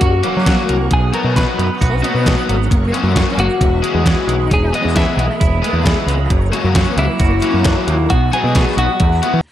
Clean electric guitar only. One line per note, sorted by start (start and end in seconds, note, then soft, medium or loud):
0.00 0.87 F#4 medium
0.93 1.13 G#4 medium
1.14 1.36 A#4 loud
1.37 2.00 B4 medium
3.40 4.53 F#4 medium
4.54 4.73 G#4 medium
4.75 4.96 D#5 medium
4.97 5.60 E5 medium
6.99 8.14 E4 medium
8.10 8.33 F#4 medium
8.33 8.75 G#4 loud
8.79 9.41 F#4 medium